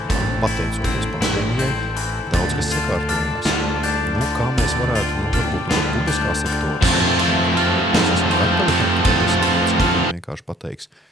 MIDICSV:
0, 0, Header, 1, 8, 480
1, 0, Start_track
1, 0, Key_signature, -1, "major"
1, 0, Tempo, 745342
1, 63, Time_signature, 6, 3, 24, 8
1, 6511, End_track
2, 0, Start_track
2, 0, Title_t, "Glockenspiel"
2, 0, Program_c, 0, 9
2, 0, Note_on_c, 0, 91, 66
2, 65, Note_off_c, 0, 91, 0
2, 68, Note_on_c, 0, 93, 81
2, 546, Note_on_c, 0, 88, 74
2, 547, Note_off_c, 0, 93, 0
2, 1025, Note_on_c, 0, 91, 73
2, 1026, Note_off_c, 0, 88, 0
2, 1506, Note_off_c, 0, 91, 0
2, 1506, Note_on_c, 0, 93, 85
2, 1987, Note_off_c, 0, 93, 0
2, 1992, Note_on_c, 0, 89, 72
2, 2469, Note_on_c, 0, 91, 74
2, 2470, Note_off_c, 0, 89, 0
2, 2949, Note_off_c, 0, 91, 0
2, 2953, Note_on_c, 0, 93, 92
2, 3431, Note_off_c, 0, 93, 0
2, 3436, Note_on_c, 0, 89, 78
2, 3913, Note_off_c, 0, 89, 0
2, 3915, Note_on_c, 0, 91, 73
2, 4392, Note_off_c, 0, 91, 0
2, 4399, Note_on_c, 0, 93, 91
2, 4873, Note_off_c, 0, 93, 0
2, 4875, Note_on_c, 0, 89, 89
2, 5350, Note_on_c, 0, 91, 72
2, 5351, Note_off_c, 0, 89, 0
2, 5828, Note_off_c, 0, 91, 0
2, 5830, Note_on_c, 0, 93, 97
2, 6308, Note_off_c, 0, 93, 0
2, 6310, Note_on_c, 0, 89, 86
2, 6511, Note_off_c, 0, 89, 0
2, 6511, End_track
3, 0, Start_track
3, 0, Title_t, "String section"
3, 0, Program_c, 1, 48
3, 0, Note_on_c, 1, 64, 63
3, 0, Note_on_c, 1, 69, 60
3, 0, Note_on_c, 1, 72, 58
3, 72, Note_on_c, 1, 79, 69
3, 1478, Note_off_c, 1, 64, 0
3, 1479, Note_off_c, 1, 72, 0
3, 1495, Note_on_c, 1, 74, 64
3, 1497, Note_off_c, 1, 79, 0
3, 1499, Note_on_c, 1, 65, 69
3, 1501, Note_on_c, 1, 81, 77
3, 2931, Note_off_c, 1, 81, 0
3, 2948, Note_on_c, 1, 79, 76
3, 4357, Note_off_c, 1, 74, 0
3, 4359, Note_off_c, 1, 65, 0
3, 4363, Note_off_c, 1, 69, 0
3, 4374, Note_off_c, 1, 79, 0
3, 4390, Note_on_c, 1, 65, 67
3, 4396, Note_on_c, 1, 69, 75
3, 4397, Note_on_c, 1, 81, 83
3, 4398, Note_on_c, 1, 72, 69
3, 6511, Note_off_c, 1, 65, 0
3, 6511, Note_off_c, 1, 69, 0
3, 6511, Note_off_c, 1, 72, 0
3, 6511, Note_off_c, 1, 81, 0
3, 6511, End_track
4, 0, Start_track
4, 0, Title_t, "Clean electric guitar"
4, 0, Program_c, 2, 27
4, 0, Note_on_c, 2, 52, 67
4, 0, Note_on_c, 2, 60, 65
4, 0, Note_on_c, 2, 64, 64
4, 56, Note_on_c, 2, 45, 69
4, 290, Note_off_c, 2, 64, 0
4, 298, Note_on_c, 2, 64, 73
4, 534, Note_off_c, 2, 60, 0
4, 542, Note_on_c, 2, 60, 58
4, 771, Note_off_c, 2, 64, 0
4, 779, Note_on_c, 2, 64, 74
4, 1014, Note_off_c, 2, 60, 0
4, 1022, Note_on_c, 2, 60, 66
4, 1023, Note_off_c, 2, 52, 0
4, 1262, Note_off_c, 2, 45, 0
4, 1263, Note_on_c, 2, 52, 63
4, 1503, Note_off_c, 2, 52, 0
4, 1503, Note_off_c, 2, 64, 0
4, 1505, Note_off_c, 2, 60, 0
4, 1505, Note_on_c, 2, 50, 66
4, 1749, Note_on_c, 2, 65, 81
4, 1987, Note_on_c, 2, 62, 68
4, 2223, Note_off_c, 2, 65, 0
4, 2226, Note_on_c, 2, 65, 72
4, 2462, Note_off_c, 2, 62, 0
4, 2470, Note_on_c, 2, 62, 74
4, 2698, Note_off_c, 2, 50, 0
4, 2706, Note_on_c, 2, 50, 72
4, 2942, Note_off_c, 2, 50, 0
4, 2950, Note_on_c, 2, 50, 71
4, 3182, Note_off_c, 2, 65, 0
4, 3189, Note_on_c, 2, 65, 78
4, 3426, Note_off_c, 2, 62, 0
4, 3434, Note_on_c, 2, 62, 64
4, 3659, Note_off_c, 2, 65, 0
4, 3667, Note_on_c, 2, 65, 80
4, 3903, Note_off_c, 2, 62, 0
4, 3911, Note_on_c, 2, 62, 72
4, 4148, Note_off_c, 2, 50, 0
4, 4156, Note_on_c, 2, 50, 79
4, 4388, Note_off_c, 2, 65, 0
4, 4390, Note_off_c, 2, 62, 0
4, 4392, Note_off_c, 2, 50, 0
4, 6511, End_track
5, 0, Start_track
5, 0, Title_t, "Distorted electric guitar"
5, 0, Program_c, 3, 30
5, 4388, Note_on_c, 3, 53, 90
5, 4393, Note_on_c, 3, 57, 96
5, 4396, Note_on_c, 3, 60, 93
5, 4399, Note_on_c, 3, 65, 100
5, 4623, Note_off_c, 3, 65, 0
5, 4625, Note_on_c, 3, 65, 75
5, 4628, Note_off_c, 3, 60, 0
5, 4631, Note_on_c, 3, 60, 66
5, 4633, Note_off_c, 3, 57, 0
5, 4636, Note_on_c, 3, 57, 67
5, 4855, Note_off_c, 3, 53, 0
5, 4858, Note_on_c, 3, 53, 83
5, 4861, Note_off_c, 3, 57, 0
5, 4864, Note_on_c, 3, 57, 77
5, 4865, Note_off_c, 3, 60, 0
5, 4866, Note_off_c, 3, 65, 0
5, 4868, Note_on_c, 3, 60, 85
5, 4869, Note_on_c, 3, 65, 88
5, 5104, Note_off_c, 3, 60, 0
5, 5104, Note_off_c, 3, 65, 0
5, 5106, Note_on_c, 3, 65, 76
5, 5111, Note_on_c, 3, 60, 72
5, 5117, Note_off_c, 3, 57, 0
5, 5120, Note_on_c, 3, 57, 67
5, 5335, Note_off_c, 3, 53, 0
5, 5337, Note_on_c, 3, 53, 69
5, 5339, Note_off_c, 3, 57, 0
5, 5340, Note_off_c, 3, 60, 0
5, 5342, Note_on_c, 3, 57, 83
5, 5347, Note_on_c, 3, 60, 83
5, 5348, Note_off_c, 3, 65, 0
5, 5351, Note_on_c, 3, 65, 86
5, 5571, Note_off_c, 3, 65, 0
5, 5574, Note_on_c, 3, 65, 71
5, 5576, Note_off_c, 3, 60, 0
5, 5583, Note_off_c, 3, 57, 0
5, 5584, Note_on_c, 3, 60, 74
5, 5585, Note_on_c, 3, 57, 64
5, 5812, Note_off_c, 3, 60, 0
5, 5813, Note_off_c, 3, 53, 0
5, 5816, Note_on_c, 3, 53, 92
5, 5818, Note_off_c, 3, 57, 0
5, 5820, Note_on_c, 3, 60, 100
5, 5821, Note_on_c, 3, 57, 99
5, 5822, Note_off_c, 3, 65, 0
5, 5824, Note_on_c, 3, 65, 108
5, 6057, Note_off_c, 3, 60, 0
5, 6058, Note_off_c, 3, 65, 0
5, 6060, Note_on_c, 3, 65, 81
5, 6065, Note_on_c, 3, 60, 79
5, 6070, Note_off_c, 3, 57, 0
5, 6072, Note_on_c, 3, 57, 68
5, 6295, Note_off_c, 3, 53, 0
5, 6298, Note_on_c, 3, 53, 81
5, 6299, Note_off_c, 3, 57, 0
5, 6300, Note_off_c, 3, 60, 0
5, 6302, Note_on_c, 3, 57, 82
5, 6307, Note_off_c, 3, 65, 0
5, 6308, Note_on_c, 3, 60, 81
5, 6309, Note_on_c, 3, 65, 97
5, 6511, Note_off_c, 3, 53, 0
5, 6511, Note_off_c, 3, 57, 0
5, 6511, Note_off_c, 3, 60, 0
5, 6511, Note_off_c, 3, 65, 0
5, 6511, End_track
6, 0, Start_track
6, 0, Title_t, "Distorted electric guitar"
6, 0, Program_c, 4, 30
6, 5119, Note_on_c, 4, 53, 60
6, 5341, Note_off_c, 4, 53, 0
6, 6511, End_track
7, 0, Start_track
7, 0, Title_t, "Picked electric bass"
7, 0, Program_c, 5, 34
7, 66, Note_on_c, 5, 33, 94
7, 693, Note_off_c, 5, 33, 0
7, 779, Note_on_c, 5, 33, 82
7, 1409, Note_off_c, 5, 33, 0
7, 1501, Note_on_c, 5, 38, 95
7, 2131, Note_off_c, 5, 38, 0
7, 2222, Note_on_c, 5, 38, 98
7, 2852, Note_off_c, 5, 38, 0
7, 2947, Note_on_c, 5, 38, 95
7, 3574, Note_off_c, 5, 38, 0
7, 3679, Note_on_c, 5, 38, 96
7, 4301, Note_off_c, 5, 38, 0
7, 4395, Note_on_c, 5, 41, 103
7, 5018, Note_off_c, 5, 41, 0
7, 5111, Note_on_c, 5, 41, 93
7, 5527, Note_off_c, 5, 41, 0
7, 5589, Note_on_c, 5, 41, 91
7, 5797, Note_off_c, 5, 41, 0
7, 5827, Note_on_c, 5, 41, 107
7, 6452, Note_off_c, 5, 41, 0
7, 6511, End_track
8, 0, Start_track
8, 0, Title_t, "Drums"
8, 64, Note_on_c, 9, 36, 102
8, 65, Note_on_c, 9, 42, 86
8, 128, Note_off_c, 9, 36, 0
8, 130, Note_off_c, 9, 42, 0
8, 304, Note_on_c, 9, 42, 71
8, 368, Note_off_c, 9, 42, 0
8, 543, Note_on_c, 9, 36, 72
8, 543, Note_on_c, 9, 42, 61
8, 607, Note_off_c, 9, 36, 0
8, 608, Note_off_c, 9, 42, 0
8, 785, Note_on_c, 9, 38, 94
8, 785, Note_on_c, 9, 42, 73
8, 850, Note_off_c, 9, 38, 0
8, 850, Note_off_c, 9, 42, 0
8, 1025, Note_on_c, 9, 42, 61
8, 1089, Note_off_c, 9, 42, 0
8, 1266, Note_on_c, 9, 42, 66
8, 1330, Note_off_c, 9, 42, 0
8, 1504, Note_on_c, 9, 42, 74
8, 1505, Note_on_c, 9, 36, 92
8, 1568, Note_off_c, 9, 42, 0
8, 1569, Note_off_c, 9, 36, 0
8, 1747, Note_on_c, 9, 42, 65
8, 1811, Note_off_c, 9, 42, 0
8, 1989, Note_on_c, 9, 42, 60
8, 2053, Note_off_c, 9, 42, 0
8, 2225, Note_on_c, 9, 38, 92
8, 2225, Note_on_c, 9, 42, 66
8, 2289, Note_off_c, 9, 38, 0
8, 2289, Note_off_c, 9, 42, 0
8, 2469, Note_on_c, 9, 42, 60
8, 2533, Note_off_c, 9, 42, 0
8, 2710, Note_on_c, 9, 42, 70
8, 2775, Note_off_c, 9, 42, 0
8, 2948, Note_on_c, 9, 42, 85
8, 2951, Note_on_c, 9, 36, 94
8, 3012, Note_off_c, 9, 42, 0
8, 3015, Note_off_c, 9, 36, 0
8, 3190, Note_on_c, 9, 42, 71
8, 3254, Note_off_c, 9, 42, 0
8, 3432, Note_on_c, 9, 36, 77
8, 3434, Note_on_c, 9, 42, 73
8, 3497, Note_off_c, 9, 36, 0
8, 3498, Note_off_c, 9, 42, 0
8, 3675, Note_on_c, 9, 38, 94
8, 3675, Note_on_c, 9, 42, 82
8, 3740, Note_off_c, 9, 38, 0
8, 3740, Note_off_c, 9, 42, 0
8, 3912, Note_on_c, 9, 42, 75
8, 3977, Note_off_c, 9, 42, 0
8, 4158, Note_on_c, 9, 42, 77
8, 4223, Note_off_c, 9, 42, 0
8, 4395, Note_on_c, 9, 36, 120
8, 4395, Note_on_c, 9, 49, 116
8, 4459, Note_off_c, 9, 36, 0
8, 4459, Note_off_c, 9, 49, 0
8, 4632, Note_on_c, 9, 51, 84
8, 4696, Note_off_c, 9, 51, 0
8, 4874, Note_on_c, 9, 51, 77
8, 4939, Note_off_c, 9, 51, 0
8, 5116, Note_on_c, 9, 38, 118
8, 5116, Note_on_c, 9, 51, 83
8, 5181, Note_off_c, 9, 38, 0
8, 5181, Note_off_c, 9, 51, 0
8, 5350, Note_on_c, 9, 51, 79
8, 5414, Note_off_c, 9, 51, 0
8, 5590, Note_on_c, 9, 51, 86
8, 5655, Note_off_c, 9, 51, 0
8, 5826, Note_on_c, 9, 51, 115
8, 5829, Note_on_c, 9, 36, 112
8, 5890, Note_off_c, 9, 51, 0
8, 5894, Note_off_c, 9, 36, 0
8, 6069, Note_on_c, 9, 51, 81
8, 6133, Note_off_c, 9, 51, 0
8, 6309, Note_on_c, 9, 36, 80
8, 6311, Note_on_c, 9, 51, 83
8, 6373, Note_off_c, 9, 36, 0
8, 6375, Note_off_c, 9, 51, 0
8, 6511, End_track
0, 0, End_of_file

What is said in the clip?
Un pan pateicoties pandēmijai, daudz kas sakārtojās. Nu, kā mēs varētu, nu, varbūt no tāda publiskā sektora skatu punkta, vai mēs esam gatavi tam, ka 50% vienkārši pateiks,